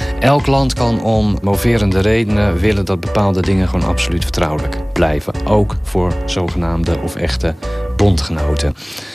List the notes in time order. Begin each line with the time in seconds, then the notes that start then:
0.01 G#1 C#4 F#4 A4 C#5, kick, closed hi-hat
0.25 muted clean electric guitar stroke
0.39 A1, kick, cross-stick
0.77 C#4 F#4 A4 C#5, kick, closed hi-hat
1.15 B1, kick
1.53 A1 D4 F#4 B4 D5, kick, closed hi-hat
1.78 B1
1.91 C#2, kick, cross-stick
2.29 D2 D4 F#4 B4 D5, kick, closed hi-hat
2.68 kick
3.06 D4 F#4 B4 D5, kick, closed hi-hat
3.30 muted clean electric guitar stroke
3.44 B1, kick, cross-stick
3.81 D4 F#4 B4 D5, kick, closed hi-hat
4.20 F#1, kick
4.58 A1 C#4 F#4 A4 C#5, kick, closed hi-hat
4.83 F#1
4.96 G#1, kick, cross-stick
5.34 A1 C#4 F#4 A4 C#5, kick, closed hi-hat
5.72 F#1, kick
6.10 G#1 C#4 F#4 A4 C#5, kick, closed hi-hat
6.34 muted clean electric guitar stroke
6.48 A1, kick, cross-stick
6.86 C#4 F#4 A4 C#5, kick, closed hi-hat
7.26 B1
7.62 A1 D4 F#4 B4 D5, closed hi-hat
7.88 B1
8.00 C#2, cross-stick
8.38 D2 D4 F#4 B4 D5, closed hi-hat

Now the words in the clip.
Elk land kan om moverende redenen willen dat bepaalde dingen gewoon absoluut vertrouwelijk blijven. Ook voor zogenaamde of echte bondgenoten.